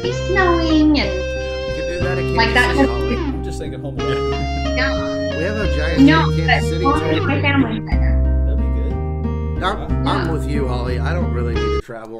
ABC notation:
X:1
M:6/8
L:1/8
Q:3/8=61
K:Cphr
V:1 name="Lead electric guitar"
c2 e c3 | G4 z2 | A f e2 d c | B4 z2 |
z6 | z4 z A |]
V:2 name="Nylon-string guitar"
C, C G E G E | C, C G E G E | D, E D A D E | E, E B, G B, E |
C, E B, G B, E | C, E B,2 B, E |]
V:3 name="Upright bass" clef=bass
C,,4- C,, B,,, | C,,4- C,, C,, | D,,3 F,,2 D,, | E,,3 G,,2 B,,, |
C,,3 E,,2 B,,, | C,,3 E,,2 D,, |]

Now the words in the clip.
be snowing, and Yeah. You could do that in Kansas Like that City, was- Holly. I'm just thinking Home Alone Yeah. here. We have a giant tree in Kansas City only too. my family's there. That'd be good. Yeah, I'm, Uh, I'm with you, Holly. I don't really need to travel